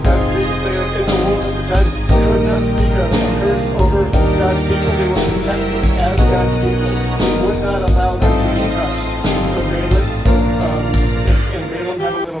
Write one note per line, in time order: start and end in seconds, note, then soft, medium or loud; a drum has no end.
0.00 2.06 G#5 medium
0.00 2.05 C6 medium
0.05 1.07 F1 medium
0.05 0.50 F3 soft
0.05 0.50 G#3 soft
0.05 0.70 C4 medium
0.05 0.70 D#4 medium
0.05 0.51 D#4 medium
0.05 0.70 F4 medium
0.05 0.71 G#4 medium
0.05 0.38 G#4 medium
0.05 0.37 C5 medium
0.05 2.07 F5 medium
0.05 3.08 D#6 medium
0.05 kick medium
0.05 closed hi-hat medium
0.38 1.06 G#4 medium
0.38 1.04 C5 medium
0.38 1.09 D#5 loud
0.38 closed hi-hat soft
0.73 closed hi-hat medium
1.06 1.38 G#1 medium
1.06 1.72 C4 soft
1.06 2.05 D#4 medium
1.06 1.72 D#4 soft
1.06 1.73 F4 soft
1.06 1.72 G#4 medium
1.06 1.73 G#4 medium
1.06 1.77 C5 medium
1.06 snare medium
1.06 closed hi-hat medium
1.41 1.72 G1 medium
1.41 closed hi-hat soft
1.74 2.07 G#1 medium
1.74 2.09 G#4 medium
1.74 kick medium
1.74 closed hi-hat medium
2.08 3.07 A#1 medium
2.08 3.08 A#2 medium
2.08 3.76 D#3 soft
2.08 3.07 G3 soft
2.08 3.07 A#3 soft
2.08 2.75 A#3 medium
2.08 3.08 D#4 soft
2.08 2.75 D#4 medium
2.08 2.75 G4 medium
2.08 3.75 A#4 medium
2.08 3.10 D#5 medium
2.08 3.11 G5 soft
2.08 8.18 A#5 soft
2.08 kick medium
2.08 closed hi-hat medium
2.12 2.76 A#4 medium
2.45 closed hi-hat soft
2.78 kick medium
2.78 closed hi-hat medium
3.10 3.43 A#1 medium
3.10 4.10 A#2 medium
3.10 4.09 G#3 soft
3.10 4.09 C4 soft
3.10 3.76 D4 medium
3.10 4.10 D4 soft
3.10 3.76 F4 medium
3.10 3.77 G#4 soft
3.10 3.77 A#4 medium
3.10 4.12 F5 medium
3.10 4.12 G#5 medium
3.10 snare medium
3.10 closed hi-hat medium
3.45 3.77 C2 medium
3.45 3.78 F5 medium
3.45 closed hi-hat soft
3.79 4.11 D2 medium
3.79 4.11 A#5 medium
3.79 kick medium
3.79 closed hi-hat medium
4.12 5.12 D#2 medium
4.12 5.12 D#3 soft
4.12 5.11 G3 soft
4.12 5.12 A#3 soft
4.12 4.79 D4 medium
4.12 4.79 D#4 medium
4.12 5.12 F4 soft
4.12 5.11 G4 soft
4.12 4.79 G4 medium
4.12 4.80 A#4 medium
4.12 5.15 A#4 medium
4.12 4.79 A#4 medium
4.12 5.12 D5 soft
4.12 kick medium
4.12 closed hi-hat medium
4.48 closed hi-hat soft
4.79 5.80 A#4 medium
4.79 5.51 C#5 medium
4.79 5.80 E5 medium
4.79 closed hi-hat medium
5.15 5.47 F#1 medium
5.15 6.14 G3 soft
5.15 6.14 A#3 soft
5.15 5.81 E4 medium
5.15 6.14 E4 soft
5.15 5.81 F#4 soft
5.15 5.81 G4 soft
5.15 5.81 A#4 medium
5.15 8.19 F#5 medium
5.15 6.17 E6 medium
5.15 snare medium
5.15 closed hi-hat medium
5.48 5.84 F#1 medium
5.48 5.84 C5 medium
5.48 closed hi-hat soft
5.82 6.15 G#1 medium
5.82 6.15 C#5 medium
5.82 kick medium
5.82 closed hi-hat medium
6.17 7.16 B1 medium
6.17 7.16 B2 medium
6.17 7.16 B3 soft
6.17 6.83 B3 medium
6.17 7.16 C#4 soft
6.17 7.16 D#4 soft
6.17 6.83 D#4 medium
6.17 7.16 F#4 medium
6.17 6.83 F#4 medium
6.17 6.25 G#4 medium
6.17 7.16 A#4 soft
6.17 6.90 D#5 medium
6.17 8.20 D#6 medium
6.17 kick medium
6.17 closed hi-hat medium
6.26 6.87 A#4 medium
6.53 closed hi-hat soft
6.86 closed hi-hat medium
7.19 7.51 F#1 medium
7.19 7.85 B3 medium
7.19 7.85 D#4 medium
7.19 7.85 F#4 medium
7.19 7.85 A#4 medium
7.19 snare medium
7.19 closed hi-hat medium
7.54 7.86 F1 medium
7.54 closed hi-hat soft
7.87 8.19 F#1 medium
7.87 kick medium
7.87 closed hi-hat medium
8.21 9.20 A1 medium
8.21 9.20 A2 medium
8.21 8.67 G3 soft
8.21 8.67 A3 soft
8.21 8.86 C4 medium
8.21 8.87 D#4 medium
8.21 9.20 D#4 medium
8.21 8.87 F4 medium
8.21 9.20 F4 medium
8.21 8.87 A4 medium
8.21 8.55 C5 medium
8.21 11.25 F5 medium
8.21 10.24 A5 medium
8.21 10.24 C6 medium
8.21 10.24 D#6 medium
8.21 kick medium
8.21 closed hi-hat medium
8.55 9.24 C5 medium
8.55 9.20 D#5 medium
8.55 closed hi-hat soft
8.89 closed hi-hat medium
9.23 9.56 G1 medium
9.23 9.89 C4 medium
9.23 9.89 D#4 soft
9.23 10.22 D#4 medium
9.23 10.22 F4 medium
9.23 9.89 F4 soft
9.23 9.31 G4 soft
9.23 9.94 C5 medium
9.23 snare medium
9.23 closed hi-hat medium
9.32 9.93 A4 medium
9.57 9.89 G1 medium
9.57 closed hi-hat soft
9.91 10.23 A1 medium
9.91 10.23 A4 medium
9.91 kick medium
9.91 closed hi-hat medium
10.25 11.23 A#1 medium
10.25 11.24 A#2 medium
10.25 11.23 F3 soft
10.25 10.90 A#3 medium
10.25 11.24 A#3 soft
10.25 10.32 C#4 soft
10.25 11.61 D4 soft
10.25 11.92 F4 soft
10.25 10.91 F4 medium
10.25 11.92 A#4 medium
10.25 10.91 A#4 medium
10.25 11.27 D5 medium
10.25 11.27 A#5 medium
10.25 11.27 D6 medium
10.25 kick medium
10.25 closed hi-hat medium
10.32 10.94 D4 medium
10.60 closed hi-hat soft
10.93 kick medium
10.93 snare soft
10.93 closed hi-hat medium
11.27 kick medium
11.27 crash medium
11.62 11.92 F3 soft
11.62 11.92 A#3 soft
11.62 11.92 D4 soft
11.99 12.24 G4 medium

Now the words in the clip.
best soothsayer in the world at the time, could not speak a, a curse over God's people. They were protected as God's people. He would not allow them to be touched. So Balak um, and, and Balaam have a little